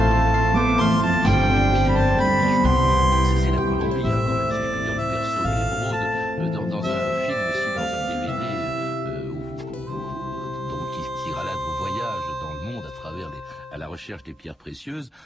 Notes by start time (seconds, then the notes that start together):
Already playing: A1 A2 F3 A3 C4 F4 A4 C5 F5 A5
0.10 A3 F4
0.34 C4 F5
0.55 B3 A4 C5 D6
0.80 E3 A3 F5 C6
1.02 F3 F4 A5
1.25 G1 D3 G3 C4 G4 C5 G5
1.49 C4 D4
1.73 G4 G5
1.88 G3 B5
1.96 F3 C5 A5
2.17 G3 A3 G5 B5
2.42 B3 D4
2.62 C2 C3 G3 B3 E4 G5 C6
2.88 G3 E4
3.12 E4 G5
3.58 G4 G5
3.80 E4 A4
3.91 C5
4.04 A1 A2 A3 C4 E4 C5 E5
4.28 C4
4.50 A3 D5
4.74 C4
4.96 E4 E5
5.20 C5
5.44 A1 A2 A3 C4 F4 A4 F5
5.68 C4
5.90 A3 A5
6.14 C4
6.38 E3
6.61 F3
6.83 G3 C4 G4 C5 E5
7.08 G4
7.30 C4 D5
7.55 G4
7.78 A3 F5
8.03 B3
8.27 C3 G3 E4 G4 B4 E5
8.53 E4
8.79 G3
9.06 E4
9.33 G4
9.60 A4
9.73 B4
9.87 C3 G3 C5
9.91 E4 G4